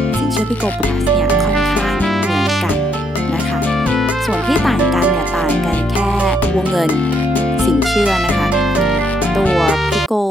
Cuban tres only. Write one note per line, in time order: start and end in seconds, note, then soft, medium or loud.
0.00 0.12 F4 medium
0.14 0.59 A4 medium
0.60 1.05 F4 medium
1.07 1.29 D4 medium
1.30 1.75 D4 medium
1.76 2.22 F4 medium
2.23 2.46 G4 medium
2.46 2.92 D5 medium
2.93 3.38 A4 medium
3.40 3.85 F4 medium
3.86 4.31 A4 medium
4.33 4.78 F4 medium
4.79 5.01 D4 medium
5.02 5.48 D4 medium
5.50 5.95 F4 medium
5.96 6.19 G4 medium
6.19 6.64 D5 medium
6.66 7.11 A4 medium
7.12 7.57 F4 medium
7.59 8.04 A4 medium
8.05 8.51 F4 medium
8.52 8.74 D4 medium
8.75 9.21 D4 medium
9.22 9.67 F4 medium
9.69 9.91 G4 medium
9.92 10.06 D5 medium